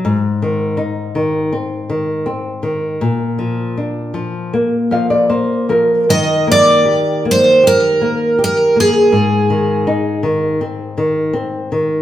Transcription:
<<
  \new Staff \with { instrumentName = "Twelve-string acoustic guitar" } { \time 4/4 \key aes \lydian \tempo 4 = 80 r1 | r1 | ees''8 d''4 c''8 bes'4 bes'8 aes'8~ | aes'4. r2 r8 | }
  \new Staff \with { instrumentName = "Nylon-string guitar" } { \time 4/4 \key aes \lydian << { r1 | r2 r8 f''16 d''16 c''8 bes'8 | r1 | r1 | } \\ { aes,8 ees8 ees'8 ees8 c'8 ees8 c'8 ees8 | bes,8 f8 d'8 f8 bes8 f8 bes8 f8 | ees8 bes8 g'8 bes8 g'8 bes8 g'8 bes8 | aes,8 ees8 ees'8 ees8 c'8 ees8 c'8 ees8 | } >> }
>>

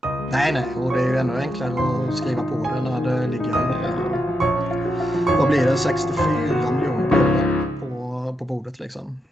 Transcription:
\new Staff \with { instrumentName = "Grand piano" } { \time 6/8 \key des \major \tempo 4. = 68 << { <ees'' ees'''>4. <des'' des'''>4. | <c'' c'''>4. <aes' aes''>4. | <ees'' ees'''>4. <des'' des'''>4. | <des'' des'''>4. <c'' c'''>4. |
<des, aes, f aes des' f' des'''>8 r2 r8 | } \\ { des,16 aes16 f'16 ges'16 f'16 f16 aes'16 aes16 f16 aes'16 aes16 f'16 | aes,,16 aes16 ees'16 f'16 ees'16 ees8 aes16 ees16 aes'16 aes16 ees'16 | a,,16 c'16 f'16 ges'16 f'16 f16 bes,,16 des'16 f'16 ges'16 f'16 f16 | aes,,16 des'16 f'16 ges'16 f'16 f16 aes,,16 bes16 ges'16 aes'16 ges'16 ges16 |
r2. | } >> }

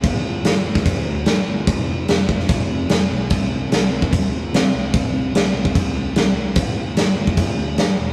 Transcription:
<<
  \new Staff \with { instrumentName = "Picked electric bass" } { \clef bass \time 4/4 \key g \major \tempo 4 = 147 g,,8 g,,8 g,,8 g,,8 g,,8 d,8 g,8 g,,8 | f,,8 f,,8 f,,8 f,,8 f,,8 f,,8 f,,8 b,,8 | c,8 c,8 c,8 c,8 c,8 g,,8 c8 c,8 | c,8 c,8 c,8 c,8 c,8 c,8 c,8 c,8 |
g,,8 g,,8 g,,8 g,,8 g,,8 d,8 g,8 e,,8 | }
  \new DrumStaff \with { instrumentName = "Drums" } \drummode { \time 4/4 <cymc bd>4 <cymc sn>8. <bd sn>16 <cymc bd>4 <cymc sn>4 | <cymc bd>4 <cymc sn>8 bd16 sn16 <cymc bd>4 <cymc sn>4 | <cymc bd>4 <cymc sn>8. bd16 <cymc bd>4 <cymc sn>4 | <cymc bd>4 <cymc sn>8. bd16 <cymc bd>4 <cymc sn>4 |
<cymc bd>4 <cymc sn>8. bd16 <cymc bd>4 <cymc sn>4 | }
>>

